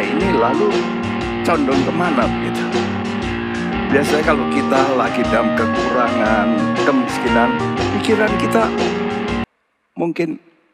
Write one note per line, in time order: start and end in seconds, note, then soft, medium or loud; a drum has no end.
0.00 0.15 D#2 medium
0.00 0.17 A#2 medium
0.00 0.18 G3 medium
0.00 closed hi-hat medium
0.05 0.24 G#4 medium
0.19 0.44 A#1 medium
0.19 0.66 A#2 medium
0.19 0.67 F3 medium
0.19 0.56 A#4 loud
0.19 kick loud
0.19 closed hi-hat medium
0.51 0.65 D2 medium
0.51 1.54 F4 medium
0.51 closed hi-hat medium
0.55 snare soft
0.69 0.94 F2 medium
0.69 0.99 A#2 medium
0.69 0.99 G3 medium
0.69 snare loud
0.69 closed hi-hat medium
1.02 1.16 G#2 loud
1.02 1.19 A#2 medium
1.02 1.19 G3 medium
1.02 closed hi-hat medium
1.21 1.45 G2 medium
1.21 1.68 A#2 medium
1.21 1.68 F3 medium
1.21 kick loud
1.21 closed hi-hat medium
1.52 1.66 D2 medium
1.52 closed hi-hat medium
1.71 1.95 A#1 medium
1.71 2.00 A#2 medium
1.71 2.00 G3 medium
1.71 kick medium
1.71 snare medium
1.71 closed hi-hat medium
2.02 2.16 D2 medium
2.02 2.20 A#2 medium
2.02 2.20 G3 medium
2.02 closed hi-hat medium
2.21 2.46 A#1 medium
2.21 2.68 A#2 medium
2.21 2.69 F3 medium
2.21 kick loud
2.21 closed hi-hat medium
2.53 2.67 F2 medium
2.53 snare soft
2.53 closed hi-hat medium
2.71 2.96 G2 medium
2.71 3.01 A#2 medium
2.71 3.01 G3 medium
2.71 snare loud
2.71 closed hi-hat medium
3.04 3.18 G#2 medium
3.04 3.21 A#2 medium
3.04 3.21 G3 medium
3.04 closed hi-hat medium
3.22 3.46 G2 medium
3.22 3.69 A#2 medium
3.22 3.69 F3 medium
3.22 kick loud
3.22 closed hi-hat medium
3.54 3.68 F2 medium
3.54 closed hi-hat medium
3.72 3.97 D2 medium
3.72 4.01 A#2 medium
3.72 4.02 G3 medium
3.72 kick medium
3.90 mid tom medium
4.04 4.18 D2 medium
4.04 4.21 A#2 medium
4.04 4.21 G3 medium
4.08 snare loud
4.22 4.47 D#2 medium
4.22 4.70 D#3 medium
4.22 4.70 A#3 medium
4.22 kick loud
4.22 closed hi-hat medium
4.27 5.11 G4 medium
4.54 4.68 G2 medium
4.54 snare soft
4.54 closed hi-hat medium
4.72 4.97 A#2 medium
4.72 5.02 D#3 medium
4.72 5.02 C4 medium
4.72 snare loud
4.72 closed hi-hat medium
5.05 5.19 C#3 medium
5.05 5.22 D#3 medium
5.05 5.22 C4 medium
5.05 5.26 D#5 medium
5.05 closed hi-hat medium
5.23 5.48 C3 medium
5.23 5.71 D#3 medium
5.23 5.71 A#3 medium
5.23 kick loud
5.23 closed hi-hat medium
5.28 5.60 D#5 loud
5.57 5.70 G2 medium
5.57 6.11 C#5 loud
5.57 closed hi-hat medium
5.73 6.03 D#3 medium
5.73 6.03 C4 medium
5.73 kick medium
5.73 closed hi-hat medium
5.77 snare medium
6.06 6.20 G2 medium
6.06 6.23 D#3 medium
6.06 6.23 C4 medium
6.06 6.61 D#5 loud
6.06 closed hi-hat medium
6.24 6.50 D#2 medium
6.24 6.72 D#3 medium
6.24 6.72 A#3 medium
6.24 kick loud
6.24 closed hi-hat medium
6.57 6.71 A#2 medium
6.57 6.77 C#5 medium
6.57 closed hi-hat medium
6.75 7.00 C3 medium
6.75 7.04 D#3 medium
6.75 7.05 C4 medium
6.75 7.12 C#5 medium
6.75 snare loud
6.75 closed hi-hat medium
7.07 7.22 C#3 loud
7.07 7.24 D#3 medium
7.07 7.24 C4 medium
7.07 7.27 A#4 medium
7.07 closed hi-hat medium
7.26 7.51 C3 medium
7.26 7.73 D#3 medium
7.26 7.73 A#3 medium
7.26 7.57 A#4 medium
7.26 kick loud
7.26 closed hi-hat medium
7.58 7.72 A#2 medium
7.58 8.06 G4 medium
7.58 closed hi-hat medium
7.76 8.01 G2 medium
7.76 8.05 D#3 medium
7.76 8.06 C4 medium
7.76 kick medium
7.76 snare medium
7.76 closed hi-hat medium
8.08 8.22 G#2 medium
8.08 8.25 D#3 medium
8.08 8.25 C4 medium
8.08 8.30 A#4 medium
8.08 closed hi-hat medium
8.27 8.51 A#1 loud
8.27 8.74 A#2 medium
8.27 8.74 F3 medium
8.27 8.60 C#5 loud
8.27 kick loud
8.27 closed hi-hat medium
8.60 8.73 D2 medium
8.60 9.44 G#4 medium
8.60 snare soft
8.60 closed hi-hat medium
8.77 9.02 F2 medium
8.77 9.07 A#2 medium
8.77 9.07 G3 medium
8.77 snare loud
8.77 closed hi-hat medium
9.08 9.23 G#2 medium
9.08 9.25 A#2 medium
9.08 9.26 G3 medium
9.08 closed hi-hat medium
9.26 9.44 G2 medium
9.26 9.44 A#2 medium
9.26 9.44 F3 medium
9.26 kick loud
9.26 closed hi-hat medium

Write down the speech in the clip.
ini lalu condong ke mana begitu? Biasanya kalau kita lagi dalam kekurangan, kemiskinan, pikiran kita mungkin